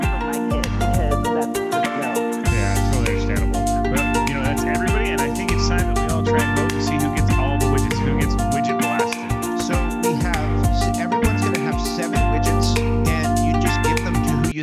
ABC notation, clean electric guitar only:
X:1
M:4/4
L:1/16
Q:"Swing 16ths" 1/4=99
K:Gm
V:1 name="Clean electric guitar"
[B,DFa]8- [B,DFa]2 z2 [B,DFA] [B,DFa]3 | [B,DFa]8- [B,DFa]2 [B,DFa]6 | [B,DFa]8- [B,DFa]2 [B,DFa]6 | [B,DFa]8- [B,DFa]2 [B,DFa]6 |
[B,DFa]8- [B,DFa]2 [B,DFa]6 | [B,DFa]8- [B,DFa]2 [B,DFa]6 |]